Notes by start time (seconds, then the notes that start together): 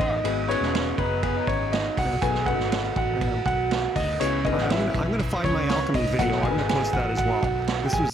Already playing: D#3 B3 A4
0.00 A1 D#4 D#5, kick, ride
0.23 G#1 G#2 F#3 B3 D#4 F#4 G#4 B4, ride
0.48 B3 C#4 D#4 F#4 G#4 B4 C#5, ride
0.61 E1, snare
0.75 snare, ride
0.98 F#1 B3 D#4 B4, kick, ride
1.23 B3 G#4 B4, kick, ride
1.36 F#3 D#4
1.47 G#1 C#4 C#5, kick, ride
1.73 D#4 D#5, snare, ride
1.97 C2 F#4 F#5, kick, open hi-hat, ride
2.22 B1 B2 D#3 B3 D#4 F#4 G#4 A4 B4 G#5, kick, hi-hat pedal, ride
2.35 snare
2.46 B3 C#4 F#4 A4 B4 F#5, kick, ride
2.53 D#4
2.59 G#1, snare
2.72 snare, ride
2.96 A1 F#4 F#5, kick, ride
3.21 kick, ride
3.46 B1 F#4 F#5, kick, ride
3.71 snare, ride
3.96 D2 D#4 D#5, kick, open hi-hat, ride
4.20 C#2 C#3 E3 B3 C#4 E4 G#4 B4 C#5, hi-hat pedal, ride
4.45 B3 C#4 D#4 E4 G#4 A#4 D#5, kick, ride
4.53 B4
4.58 A1 F#5, snare
4.62 F#4
4.69 E4 E5, snare, ride
4.94 B1, kick, ride
5.20 kick, ride
5.44 C#2 C#4 C#5, kick, ride
5.69 C#4 C#5, snare, ride
5.92 C2 D#4 D#5, kick, open hi-hat, ride
6.19 B1 B2 D#3 B3 D#4 F#4 A4 B4 F#5, kick, hi-hat pedal, ride
6.31 snare
6.42 B3 D#4 F#4 A4 A#4 G#5, kick, ride
6.51 B4
6.56 G#1, snare
6.69 G#4 G#5, snare, ride
6.93 A1 F#4 F#5, kick, ride
7.17 F#4 F#5, kick, ride
7.43 B1, kick, ride
7.67 snare, ride
7.85 G4 G5
7.91 A1 G#4 G#5, kick, ride